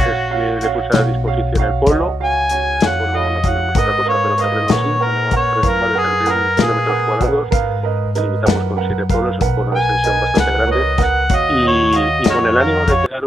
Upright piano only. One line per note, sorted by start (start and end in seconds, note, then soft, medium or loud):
0.00 0.22 F#4 medium
0.00 0.23 C#5 medium
0.00 0.23 F5 medium
0.30 0.54 F#4 medium
0.30 0.54 C#5 medium
0.30 0.54 F5 medium
0.63 0.86 F#4 medium
0.63 0.86 C#5 medium
0.63 0.86 F5 medium
0.94 1.17 F#4 medium
0.94 1.17 C#5 medium
0.94 1.18 F5 medium
1.26 1.49 F#4 medium
1.26 1.49 C#5 soft
1.26 1.49 F5 medium
1.57 1.80 F#4 medium
1.57 1.80 C#5 medium
1.57 1.81 F5 medium
1.89 2.12 F#4 medium
1.89 2.12 C#5 soft
1.89 2.12 D#5 medium
2.20 2.43 F#4 soft
2.20 2.43 C#5 soft
2.20 2.43 F5 medium
2.51 2.74 F#4 medium
2.51 2.74 C#5 soft
2.51 2.74 G#5 medium
2.82 3.05 F#4 soft
2.82 3.05 C#5 soft
2.82 3.06 F5 medium
3.12 3.36 F#4 soft
3.12 3.36 C#5 soft
3.12 3.37 F5 medium
3.44 3.68 F#4 soft
3.44 3.68 C#5 soft
3.44 3.68 F5 medium
3.76 3.99 A#4 medium
3.76 3.99 B4 medium
3.76 3.99 F#5 medium
4.06 4.30 A#4 medium
4.06 4.30 B4 soft
4.06 4.30 F5 medium
4.38 4.61 A#4 soft
4.38 4.62 B4 soft
4.38 4.62 F5 medium
4.69 4.93 A#4 soft
4.69 4.93 B4 soft
4.69 4.93 F#5 medium
5.00 5.24 A#4 soft
5.00 5.24 B4 soft
5.00 5.24 F#5 soft
5.32 5.56 A#4 soft
5.32 5.56 B4 soft
5.32 5.57 F#5 medium
5.63 5.87 A#4 soft
5.63 5.87 B4 soft
5.63 5.88 F5 medium
5.95 6.18 A#4 soft
5.95 6.19 B4 soft
5.95 6.19 F#5 soft
6.26 6.50 A#4 medium
6.26 6.50 B4 soft
6.26 6.50 F#5 medium
6.57 6.81 A#4 medium
6.57 6.81 B4 soft
6.57 6.82 F5 medium
6.88 7.13 A#4 medium
6.88 7.13 B4 medium
6.88 7.13 F#5 medium
7.20 7.44 A#4 medium
7.20 7.45 B4 soft
7.20 7.45 F#5 medium
7.51 7.75 A#4 medium
7.51 7.76 B4 medium
7.51 7.76 F5 medium
7.83 8.07 A#4 medium
7.83 8.07 B4 medium
7.83 8.08 D#5 medium
8.15 8.39 A#4 medium
8.15 8.39 B4 medium
8.15 8.40 D#5 medium
8.45 8.70 A#4 medium
8.45 8.70 B4 medium
8.45 8.70 F#5 medium
8.77 9.01 A#4 medium
8.77 9.01 B4 medium
8.77 9.02 F#5 medium
9.09 9.33 A#4 medium
9.09 9.33 B4 medium
9.09 9.34 F5 medium
9.41 9.65 A#4 medium
9.41 9.65 B4 medium
9.41 9.65 F#5 medium
9.71 9.96 A#4 medium
9.71 9.96 B4 soft
9.71 9.96 F#5 medium
10.04 10.28 A#4 soft
10.04 10.28 B4 medium
10.04 10.28 D#5 medium
10.34 10.59 A#4 medium
10.34 10.59 B4 medium
10.34 10.59 G#5 medium
10.66 10.90 A#4 medium
10.66 10.91 B4 medium
10.66 10.91 C#5 medium
10.98 11.22 A#4 medium
10.98 11.22 B4 soft
10.98 11.22 F#5 medium
11.30 11.54 F#4 medium
11.30 11.54 C#5 medium
11.30 11.54 F5 medium
11.62 11.85 F#4 medium
11.62 11.86 C#5 soft
11.62 11.86 D#5 medium
11.93 12.17 F#4 medium
11.93 12.17 C#5 soft
11.93 12.17 F5 medium
12.24 12.48 F#4 medium
12.24 12.48 C#5 medium
12.24 12.49 D#5 medium
12.57 12.80 F#4 medium
12.57 12.80 C#5 soft
12.57 12.81 F5 medium
12.88 13.06 F#4 soft
12.88 13.06 C#5 soft
12.88 13.06 F5 medium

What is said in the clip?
es que le puse a disposición el pueblo. El pueblo no tenemos otra cosa, pero terreno sí. Tenemos más de 31 kilómetros cuadrados que limitamos con siete pueblos, es un pueblo en extensión bastante grande. Y con el ánimo de crear